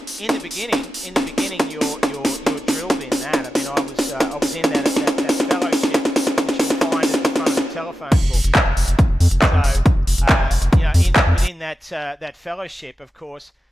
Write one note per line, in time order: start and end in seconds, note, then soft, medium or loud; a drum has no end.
0.07 open hi-hat loud
0.18 closed hi-hat soft
0.29 kick loud
0.29 snare medium
0.29 closed hi-hat medium
0.40 closed hi-hat soft
0.51 open hi-hat loud
0.62 closed hi-hat soft
0.73 kick loud
0.73 snare medium
0.73 closed hi-hat medium
0.83 closed hi-hat soft
0.94 open hi-hat loud
1.05 closed hi-hat soft
1.16 kick loud
1.16 snare medium
1.16 closed hi-hat medium
1.27 closed hi-hat soft
1.38 snare medium
1.38 open hi-hat loud
1.49 closed hi-hat soft
1.60 kick loud
1.60 snare medium
1.60 closed hi-hat medium
1.70 closed hi-hat soft
1.81 snare medium
1.81 open hi-hat loud
1.92 closed hi-hat soft
2.03 kick loud
2.03 snare medium
2.03 closed hi-hat medium
2.14 closed hi-hat soft
2.25 snare medium
2.25 open hi-hat loud
2.36 closed hi-hat soft
2.46 kick loud
2.46 snare medium
2.46 closed hi-hat medium
2.57 closed hi-hat soft
2.68 snare medium
2.68 open hi-hat loud
2.79 closed hi-hat soft
2.90 kick loud
2.90 snare medium
2.90 closed hi-hat medium
3.01 closed hi-hat soft
3.12 snare medium
3.12 open hi-hat loud
3.23 closed hi-hat soft
3.33 kick loud
3.33 snare medium
3.33 closed hi-hat loud
3.44 closed hi-hat soft
3.55 snare medium
3.55 open hi-hat loud
3.66 closed hi-hat soft
3.77 kick loud
3.77 snare medium
3.77 closed hi-hat medium
3.88 closed hi-hat soft
3.99 snare medium
3.99 open hi-hat loud
4.10 closed hi-hat soft
4.20 kick loud
4.20 snare medium
4.20 closed hi-hat loud
4.31 closed hi-hat soft
4.42 snare medium
4.42 open hi-hat loud
4.53 closed hi-hat soft
4.64 kick loud
4.64 snare medium
4.64 closed hi-hat loud
4.75 snare medium
4.75 closed hi-hat soft
4.86 snare medium
4.86 open hi-hat loud
4.96 snare medium
4.96 closed hi-hat soft
5.07 kick loud
5.07 snare loud
5.07 closed hi-hat loud
5.18 snare medium
5.18 closed hi-hat soft
5.29 snare loud
5.29 open hi-hat loud
5.40 snare medium
5.40 closed hi-hat soft
5.51 kick loud
5.51 snare loud
5.51 closed hi-hat loud
5.62 snare medium
5.62 closed hi-hat soft
5.73 snare loud
5.73 open hi-hat loud
5.83 snare medium
5.83 closed hi-hat soft
5.94 kick loud
5.94 snare loud
5.94 closed hi-hat loud
6.05 snare medium
6.05 closed hi-hat soft
6.16 snare loud
6.16 open hi-hat loud
6.27 snare medium
6.27 closed hi-hat soft
6.38 kick loud
6.38 snare loud
6.38 closed hi-hat loud
6.49 snare medium
6.49 closed hi-hat soft
6.59 snare loud
6.59 open hi-hat loud
6.70 snare medium
6.70 closed hi-hat soft
6.81 kick loud
6.81 snare loud
6.81 closed hi-hat loud
6.92 snare medium
6.92 closed hi-hat soft
7.03 snare loud
7.03 open hi-hat loud
7.14 snare medium
7.14 closed hi-hat soft
7.25 kick loud
7.25 snare loud
7.25 closed hi-hat loud
7.36 snare medium
7.36 closed hi-hat soft
7.46 snare loud
7.46 open hi-hat loud
7.57 snare medium
7.57 closed hi-hat soft
8.12 kick loud
8.12 closed hi-hat medium
8.12 crash loud
8.23 8.30 F1 medium
8.33 8.41 F1 loud
8.33 open hi-hat loud
8.44 8.51 F1 medium
8.44 closed hi-hat medium
8.55 kick loud
8.55 clap loud
8.55 closed hi-hat medium
8.66 8.73 F1 medium
8.77 8.84 F1 loud
8.77 open hi-hat loud
8.88 8.95 F1 medium
8.88 closed hi-hat medium
8.99 kick loud
8.99 closed hi-hat medium
9.10 9.17 F1 medium
9.20 9.28 F2 loud
9.20 open hi-hat loud
9.31 9.38 F1 medium
9.31 closed hi-hat medium
9.42 kick loud
9.42 clap loud
9.42 closed hi-hat medium
9.53 9.60 F2 medium
9.64 9.71 F1 loud
9.64 open hi-hat loud
9.75 9.82 F1 medium
9.75 closed hi-hat medium
9.86 kick loud
9.86 closed hi-hat medium
9.96 10.04 F1 medium
10.07 10.15 F1 loud
10.07 open hi-hat loud
10.18 10.25 F1 medium
10.18 closed hi-hat medium
10.29 kick loud
10.29 clap loud
10.29 closed hi-hat medium
10.40 10.47 F1 medium
10.51 10.58 F1 loud
10.51 open hi-hat loud
10.62 10.69 F1 medium
10.62 closed hi-hat medium
10.73 kick loud
10.73 closed hi-hat medium
10.84 10.91 F1 medium
10.94 11.01 F2 loud
10.94 open hi-hat loud
11.05 11.12 F1 loud
11.05 closed hi-hat medium
11.16 kick loud
11.16 clap loud
11.16 closed hi-hat medium
11.27 11.34 F2 medium
11.38 11.45 F1 loud
11.38 open hi-hat loud